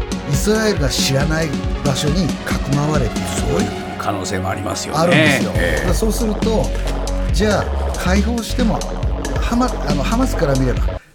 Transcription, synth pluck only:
0.01 0.09 G#4 medium
0.12 0.20 F#4 medium
0.23 0.31 F#4 medium
0.33 0.42 C#5 loud
0.44 0.52 F#4 medium
0.55 0.63 F#4 medium
0.66 0.74 B4 medium
0.77 0.85 F#4 medium
0.88 0.96 F#4 medium
0.98 1.07 A4 medium
1.10 1.18 F#4 medium
1.20 1.29 G#4 medium
1.31 1.39 F#4 medium
1.42 1.50 G#4 medium
1.53 1.61 F#4 medium
1.64 1.72 F#4 medium
1.75 1.83 G#4 medium
1.85 1.94 F#4 medium
1.97 2.04 F#4 medium
2.07 2.15 C#5 loud
2.18 2.26 F#4 medium
2.29 2.37 F#4 medium
2.40 2.48 B4 medium
2.51 2.59 F#4 medium
2.62 2.70 F#4 medium
2.73 2.81 A4 medium
2.84 2.91 F#4 medium
2.94 3.03 G#4 medium
3.05 3.13 F#4 medium
3.16 3.24 G#4 medium
3.27 3.35 F#4 medium
3.38 3.46 F#4 medium
3.49 3.57 G#4 medium
3.60 3.68 F#4 medium
3.71 3.79 F#4 medium

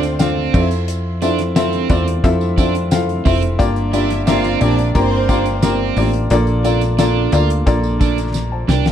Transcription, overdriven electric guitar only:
0.20 0.68 C4 medium
1.22 1.38 D4 medium
1.56 1.88 C4 medium
1.90 2.06 C4 medium
2.58 2.74 D4 medium
3.25 3.41 C4 medium
3.93 4.09 D4 medium
4.27 4.59 C4 medium
4.61 4.77 C4 medium
5.29 5.45 D4 medium
5.63 6.11 C4 medium
6.65 6.81 D4 medium
6.99 7.31 D4 medium
7.32 7.49 F4 medium
8.01 8.17 D4 medium
8.69 8.85 D4 medium

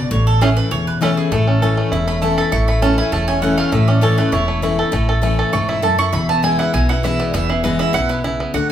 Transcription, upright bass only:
0.11 0.58 A1 loud
0.71 1.18 E1 medium
1.32 1.78 A1 loud
1.92 2.38 E1 medium
2.52 2.99 A1 medium
3.12 3.59 E1 medium
3.72 4.19 A1 loud
4.32 4.79 E1 loud
4.93 5.40 A1 loud
5.53 6.00 E1 medium
6.13 6.60 E1 medium
6.74 7.20 B1 medium
7.34 7.80 E1 loud
7.94 8.40 B1 medium
8.54 8.72 D2 loud

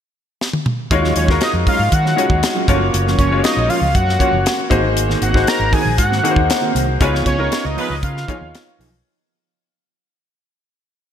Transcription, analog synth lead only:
1.17 1.28 C#5 medium
1.42 1.53 D#5 medium
1.68 1.95 F5 loud
1.93 2.69 F#5 loud
3.18 3.42 C#5 medium
3.44 3.71 D#5 medium
3.69 3.95 F5 loud
3.95 4.67 F#5 loud
5.22 5.49 F#5 medium
5.48 5.74 A#5 loud
5.73 5.97 G#5 medium
5.98 6.71 F#5 medium
7.27 7.67 C#5 medium
7.65 7.90 D#5 medium
7.91 7.96 D#5 medium
8.04 8.76 F5 loud

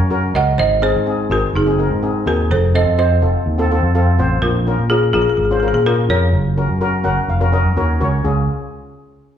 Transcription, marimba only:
0.00 0.31 A#4 medium
0.00 0.39 C#5 loud
0.35 0.57 D#5 medium
0.35 0.60 F#5 loud
0.58 0.81 C5 medium
0.58 0.81 D#5 loud
0.82 1.27 G#4 medium
0.82 1.32 C5 loud
1.31 1.53 F#4 medium
1.31 1.56 A#4 loud
1.56 2.23 D#4 medium
1.56 2.29 G#4 medium
2.27 2.49 F#4 medium
2.27 2.51 A#4 medium
2.51 2.73 A4 medium
2.51 2.74 C5 medium
2.75 2.97 C5 medium
2.75 2.98 D#5 loud
2.99 3.43 C5 medium
2.99 3.43 D#5 medium
4.42 4.87 F4 medium
4.42 4.86 A#4 medium
4.90 5.12 F4 medium
4.90 5.12 G#4 medium
5.13 5.21 F4 medium
5.13 5.21 G#4 loud
5.22 5.28 G#4 medium
5.30 5.36 G#4 medium
5.37 5.44 G#4 medium
5.45 5.51 G#4 medium
5.53 5.59 G#4 soft
5.60 5.67 G#4 medium
5.68 5.73 G#4 medium
5.74 5.81 G#4 medium
5.86 5.97 F4 medium
5.86 5.97 A#4 loud
6.10 7.73 A#4 medium
6.10 7.73 C#5 loud

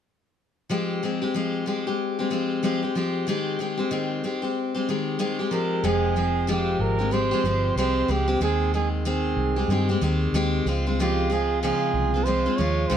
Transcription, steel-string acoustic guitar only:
0.70 1.01 F3 medium
0.70 1.02 G#3 medium
0.70 1.03 C4 medium
0.70 1.03 G4 medium
1.03 1.22 F3 soft
1.03 1.22 G#3 medium
1.03 1.21 C4 medium
1.03 1.20 G4 medium
1.22 1.34 G#3 soft
1.22 1.34 C4 soft
1.22 1.35 G4 soft
1.34 1.65 F3 medium
1.34 1.66 G#3 medium
1.34 1.66 C4 medium
1.34 1.67 G4 medium
1.66 1.86 F3 soft
1.66 1.86 G#3 medium
1.66 1.86 C4 medium
1.66 1.86 G4 medium
1.87 2.19 G#3 soft
1.87 2.19 C4 soft
1.87 2.18 G4 soft
2.19 2.30 G#3 soft
2.19 2.30 C4 soft
2.19 2.31 G4 soft
2.30 2.62 F3 medium
2.30 2.62 G#3 medium
2.30 2.63 C4 medium
2.30 2.64 G4 medium
2.63 2.82 F3 medium
2.63 2.83 G#3 medium
2.63 2.82 C4 medium
2.63 2.81 G4 medium
2.82 2.95 G#3 soft
2.82 2.95 C4 soft
2.82 2.95 G4 soft
2.95 3.26 F3 medium
2.95 3.27 G#3 medium
2.95 3.27 C4 medium
2.95 3.28 G4 medium
3.27 3.58 D#3 medium
3.27 3.59 G#3 medium
3.27 3.60 C4 medium
3.27 3.60 G4 medium
3.59 3.78 D#3 soft
3.59 3.79 G#3 soft
3.59 3.78 C4 medium
3.59 3.76 G4 medium
3.77 3.90 G#3 soft
3.77 3.91 C4 soft
3.77 3.91 G4 soft
3.91 4.22 D#3 medium
3.91 4.23 G#3 medium
3.91 4.23 C4 medium
3.91 4.24 G4 medium
4.24 4.43 D#3 soft
4.24 4.43 G#3 soft
4.24 4.42 C4 medium
4.24 4.41 G4 medium
4.42 4.76 G#3 soft
4.42 4.74 C4 soft
4.42 4.73 G4 soft
4.75 4.88 G#3 soft
4.75 4.88 C4 soft
4.75 4.88 G4 soft
4.89 5.18 D#3 medium
4.89 5.18 G#3 medium
4.89 5.19 C4 medium
4.89 5.20 G4 medium
5.19 5.39 D#3 medium
5.19 5.39 G#3 medium
5.19 5.39 C4 medium
5.19 5.38 G4 medium
5.39 5.51 G#3 soft
5.39 5.52 C4 soft
5.39 5.52 G4 soft
5.51 5.83 F3 medium
5.51 5.83 G#3 medium
5.51 5.84 C4 medium
5.51 5.85 G4 medium
5.84 6.16 F2 medium
5.84 6.16 C3 medium
5.84 6.15 F3 medium
5.84 6.16 G#3 medium
5.84 6.17 C4 medium
6.16 6.47 F3 soft
6.16 6.47 G#3 medium
6.16 6.48 C4 medium
6.47 6.99 F2 medium
6.47 7.00 C3 medium
6.47 7.00 F3 medium
6.47 7.00 G#3 medium
6.47 6.99 C4 medium
6.47 6.98 G4 medium
6.99 7.10 F3 soft
6.99 7.11 G#3 soft
6.99 7.11 C4 soft
6.99 7.12 G4 soft
7.11 7.31 F3 soft
7.11 7.32 G#3 medium
7.11 7.32 C4 soft
7.11 7.30 G4 medium
7.31 7.43 F3 soft
7.31 7.44 G#3 soft
7.31 7.45 C4 soft
7.31 7.44 G4 soft
7.45 7.77 F3 medium
7.45 7.77 G#3 medium
7.45 7.77 C4 medium
7.45 7.78 G4 medium
7.77 8.09 F2 medium
7.77 8.09 C3 medium
7.77 8.07 F3 medium
7.77 8.08 G#3 medium
7.77 8.09 C4 medium
7.77 8.10 G4 medium
8.08 8.28 F3 soft
8.08 8.28 G#3 medium
8.08 8.27 C4 medium
8.08 8.26 G4 medium
8.28 8.40 F3 soft
8.28 8.40 G#3 soft
8.28 8.41 C4 soft
8.28 8.41 G4 medium
8.41 8.73 D#3 medium
8.41 8.73 G#3 medium
8.41 8.73 C4 medium
8.74 9.04 D#3 medium
8.74 9.05 G#3 medium
8.74 9.06 C4 medium
9.05 9.56 D#3 medium
9.05 9.57 G#3 medium
9.05 9.57 C4 medium
9.56 9.70 G#3 soft
9.56 9.70 C4 soft
9.56 9.69 G4 soft
9.70 9.89 D#3 medium
9.70 9.89 G#3 medium
9.70 9.88 C4 medium
9.70 9.88 G4 medium
9.89 10.01 G#3 soft
9.89 10.02 C4 soft
9.89 10.01 G4 medium
10.01 10.33 D#3 medium
10.01 10.34 G#3 medium
10.01 10.34 C4 medium
10.01 10.34 G4 medium
10.34 10.66 D#3 medium
10.34 10.66 G#3 medium
10.34 10.66 C4 medium
10.34 10.67 G4 medium
10.66 10.85 F3 medium
10.66 10.85 G#3 medium
10.66 10.86 C4 medium
10.66 10.85 F4 medium
10.87 10.99 G#3 soft
10.87 10.99 C4 soft
10.87 10.98 F4 medium
10.99 11.31 C#3 medium
10.99 11.28 F3 medium
10.99 11.30 G#3 medium
10.99 11.31 C4 medium
10.99 11.31 F4 medium
11.30 11.62 F3 medium
11.30 11.62 G#3 medium
11.30 11.63 C4 medium
11.30 11.63 F4 medium
11.63 12.14 C#3 medium
11.63 12.14 F3 medium
11.63 12.14 G#3 medium
11.63 12.14 C4 medium
11.63 12.13 F4 medium
12.14 12.25 G#3 soft
12.14 12.26 C4 soft
12.14 12.26 F4 soft
12.26 12.45 F3 medium
12.26 12.46 G#3 medium
12.26 12.45 C4 medium
12.26 12.44 F4 medium
12.46 12.57 G#3 soft
12.46 12.59 C4 soft
12.46 12.58 F4 medium
12.58 12.90 F3 medium
12.58 12.90 G#3 medium
12.58 12.91 F4 medium
12.90 12.96 C#3 medium
12.90 12.96 F3 medium
12.90 12.96 G#3 medium
12.90 12.96 C4 medium
12.90 12.96 F4 medium

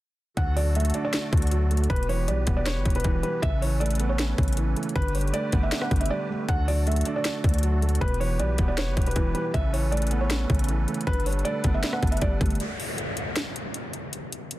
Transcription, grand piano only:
0.37 1.31 D3 medium
0.56 1.50 F#3 medium
0.75 1.69 A3 medium
0.94 1.90 D4 loud
1.14 1.90 D5 medium
1.33 1.90 D3 medium
1.52 1.90 F#3 medium
1.71 1.90 A3 medium
1.90 2.84 B2 medium
2.09 3.03 E3 medium
2.28 3.22 G3 medium
2.47 3.43 B3 loud
2.66 3.43 B4 medium
2.85 3.43 B2 medium
3.05 3.43 E3 loud
3.24 3.43 G3 medium
3.43 4.37 C#3 medium
3.62 4.56 E3 medium
3.81 4.75 A3 medium
4.00 4.96 B3 loud
4.19 4.96 C#4 medium
4.38 4.96 C#3 medium
4.57 4.96 E3 medium
4.77 4.96 A3 medium
4.96 5.90 D3 medium
5.15 6.09 G3 medium
5.34 6.28 A3 medium
5.53 6.49 B3 loud
5.72 6.48 D4 medium
5.91 6.47 D3 medium
6.10 6.48 G3 medium
6.29 6.48 A3 medium
6.48 7.43 D3 medium
6.68 7.62 F#3 medium
6.87 7.81 A3 medium
7.06 8.01 D4 loud
7.25 8.01 D5 medium
7.44 8.01 D3 medium
7.63 8.01 F#3 medium
7.82 8.01 A3 medium
8.20 9.14 E3 medium
8.39 9.33 G3 medium
8.59 9.54 B3 loud
8.78 9.54 B4 medium
8.97 9.54 B2 medium
9.16 9.54 E3 loud
9.35 9.54 G3 medium
9.73 10.67 E3 medium
9.92 10.86 A3 medium
10.11 11.07 B3 loud
10.31 11.07 C#4 medium
10.50 11.07 C#3 medium
10.69 11.07 E3 medium
10.88 11.07 A3 medium
11.07 12.01 D3 medium
11.26 12.20 G3 medium
11.45 12.39 A3 medium
11.64 12.60 B3 loud
11.83 12.60 D4 medium
12.02 12.60 D3 medium
12.22 12.60 G3 loud
12.41 12.60 A3 medium

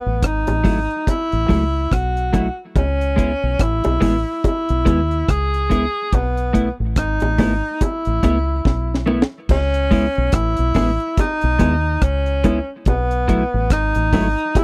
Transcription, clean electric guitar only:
0.64 0.78 F#3 medium
0.64 0.78 A3 medium
0.64 0.79 E4 medium
1.48 1.63 F#3 medium
1.48 1.63 A3 medium
1.48 1.63 E4 medium
2.33 2.47 F#3 medium
2.33 2.47 A3 medium
2.33 2.48 E4 medium
3.16 3.31 G#3 medium
3.16 3.31 B3 medium
3.16 3.32 E4 medium
4.00 4.15 G#3 medium
4.00 4.15 B3 medium
4.00 4.16 E4 medium
4.85 5.00 G#3 medium
4.85 5.00 B3 medium
4.85 5.00 E4 medium
5.70 5.84 G#3 medium
5.70 5.84 B3 medium
5.70 5.85 E4 medium
6.53 6.68 A3 medium
6.53 6.68 B3 medium
6.53 6.68 E4 medium
7.38 7.53 A3 medium
7.38 7.53 B3 medium
7.38 7.53 E4 medium
8.23 8.37 A3 medium
8.23 8.37 B3 medium
8.23 8.38 E4 medium
9.06 9.21 A3 medium
9.06 9.21 B3 medium
9.06 9.21 E4 medium
9.91 10.05 G#3 medium
9.91 10.05 B3 medium
9.91 10.06 E4 medium
10.75 10.89 G#3 medium
10.75 10.90 B3 loud
10.75 10.90 E4 loud
11.59 11.73 G#3 medium
11.59 11.74 B3 medium
11.59 11.74 E4 medium
12.44 12.58 G#3 medium
12.44 12.58 B3 medium
12.44 12.59 E4 loud
13.28 13.42 F#3 medium
13.28 13.42 A3 medium
13.28 13.43 E4 medium
14.13 14.27 F#3 medium
14.13 14.27 A3 medium
14.13 14.27 E4 medium

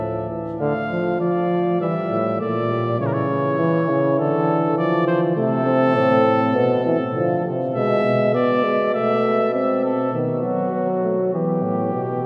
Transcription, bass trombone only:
0.00 0.29 A2 medium
0.60 0.74 D3 medium
0.90 1.20 F3 medium
1.21 1.79 F3 medium
1.81 1.94 E3 medium
2.10 2.42 A2 medium
2.40 3.01 A#2 medium
2.99 3.58 C#3 medium
3.59 3.90 E3 medium
3.89 4.20 C#3 medium
4.19 4.78 D3 medium
4.79 5.36 F3 medium
5.37 5.97 C3 medium
5.96 6.56 A2 medium
6.55 6.94 B2 medium
7.15 7.43 D3 medium
7.45 7.74 C3 medium
7.75 8.04 B2 medium
8.05 10.10 B2 medium
10.13 10.45 D#3 medium
10.43 10.72 F#3 medium
10.73 11.32 F#3 medium
11.33 11.64 E3 medium
11.63 11.94 A2 medium
11.93 12.25 B2 medium

